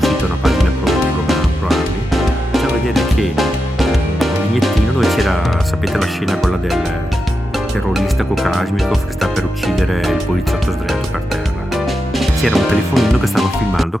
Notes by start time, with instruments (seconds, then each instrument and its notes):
Already playing: fingered electric bass D2
0.02 grand piano C4 D4 D#4 G4 C5, snare, ride
0.19 fingered electric bass C2, ride
0.44 grand piano C4 D4 D#4 G4 A#4, kick, snare, ride
0.52 grand piano C4 D4 D#4 G4 C5
0.60 fingered electric bass C2, grand piano C3, kick, ride
0.86 grand piano C4 D#4 F4 G4 A4, snare, ride
0.94 grand piano C4 D#4 F4 G4 C5
1.02 fingered electric bass D2, ride
1.28 grand piano C4 D#4 F4 G4 C5, snare, ride
1.44 fingered electric bass D#2, kick, ride
1.70 grand piano C4 D#4 F4 G4 A4, snare, ride
1.86 fingered electric bass G1, ride
2.11 fingered electric bass A1, grand piano C4 D#4 F4 G4 A4, kick, snare, ride
2.19 grand piano C4 D#4 F4 G4 C5
2.27 fingered electric bass A#1, grand piano A#2, kick, ride
2.53 grand piano C4 D4 F4 G#4 A#4, snare, ride
2.61 grand piano C4 D4 F4 G#4 A#4
2.69 fingered electric bass C2, ride
2.96 grand piano C4 D4 F4 G#4 C5, snare, ride
3.11 fingered electric bass D2, kick, ride
3.37 grand piano C4 D4 F4 G#4 C5, snare, ride
3.53 fingered electric bass C2, ride
3.78 fingered electric bass D2, grand piano C4 D4 F4 G#4 A#4, kick, snare, ride
3.86 grand piano C4 D4 F4 G#4 A#4
3.93 fingered electric bass D#2, grand piano D#3, kick, ride
4.19 grand piano D4 D#4 F4 G4 A#4, snare, ride
4.28 grand piano D4 D#4 F4 G4 A#4
4.36 fingered electric bass G2, ride
4.62 grand piano D4 D#4 F4 G4 C5, snare, ride
4.77 fingered electric bass F2, kick, ride
5.03 grand piano D4 D#4 F4 G4 A#4, snare, ride
5.19 fingered electric bass C2, grand piano D5 G5, snare
5.45 fingered electric bass D2, grand piano A#4 D#5, mid tom
5.53 floor tom
5.60 fingered electric bass D#2, grand piano D#3, french horn section G3 D4 D#4 F4, kick, closed hi-hat
5.86 fingered electric bass D2, grand piano D#4 F4 G4 D5, cross-stick, closed hi-hat
6.02 fingered electric bass F2, closed hi-hat
6.28 grand piano D#4 F4 G4 D#5, cross-stick, closed hi-hat
6.44 fingered electric bass A#1, kick, closed hi-hat
6.70 grand piano D#4 F4 G4 F5, cross-stick, closed hi-hat
6.85 fingered electric bass G1, grand piano D5 G5, closed hi-hat
7.12 fingered electric bass G#1, grand piano F5 A#5, kick, cross-stick, closed hi-hat
7.25 fingered electric bass A#1, grand piano A#2, french horn section G#3 C4 G4, kick, closed hi-hat
7.53 fingered electric bass G1, grand piano D4 G4 G#4 C5, cross-stick, closed hi-hat
7.68 fingered electric bass A#1, closed hi-hat
7.95 grand piano D4 G4 G#4 D5, cross-stick, closed hi-hat
8.10 fingered electric bass C2, grand piano C3, french horn section G3 A#3 E4, kick, closed hi-hat
8.37 grand piano E4 G4 A#4 C5, cross-stick, closed hi-hat
8.52 fingered electric bass G2, closed hi-hat
8.79 grand piano E4 G4 A#4 D5, kick, cross-stick, closed hi-hat
8.93 fingered electric bass F1, french horn section F3 G#3 C4 D#4, kick, closed hi-hat
9.21 fingered electric bass G1, grand piano D#4 F4 G#4 C5, cross-stick, closed hi-hat
9.36 fingered electric bass G#1, closed hi-hat
9.63 fingered electric bass A#1, grand piano D#4 F4 G#4 D#5, cross-stick, closed hi-hat
9.78 fingered electric bass G#1, kick, closed hi-hat
10.04 grand piano D#4 F4 G#4 D5, cross-stick, closed hi-hat
10.20 fingered electric bass G1, closed hi-hat
10.46 fingered electric bass G#1, grand piano D#4 F4 G#4 D5, kick, cross-stick, closed hi-hat
10.62 fingered electric bass A#1, grand piano A#2, french horn section A#3 C4, kick, closed hi-hat
10.88 fingered electric bass C2, grand piano D#4 G#4 A#4 C5, cross-stick, closed hi-hat
11.04 fingered electric bass G#1, closed hi-hat
11.30 grand piano D#4 G#4 A#4 D#5, cross-stick, closed hi-hat
11.46 fingered electric bass G1, grand piano G2, french horn section G3 B3 D4 F4, kick, closed hi-hat
11.71 fingered electric bass D2, grand piano F4 G4 B4 D5, cross-stick, closed hi-hat
11.87 fingered electric bass C2, grand piano B4 F5, snare
12.14 fingered electric bass D2, grand piano D5 G5, snare
12.21 snare
12.28 fingered electric bass D#2, grand piano D#3, kick, crash
12.55 grand piano D#4 F4 G4 A#4 D5, snare, ride
12.62 grand piano D#4 F4 G4 A#4 C5
12.69 fingered electric bass F2, ride
12.95 grand piano D#4 F4 G4 A#4 D5, snare, ride
13.11 fingered electric bass G2, kick, ride
13.37 grand piano G5 C6, snare, ride
13.53 fingered electric bass G1, grand piano F5 A#5, ride
13.79 fingered electric bass G#1, kick, snare, ride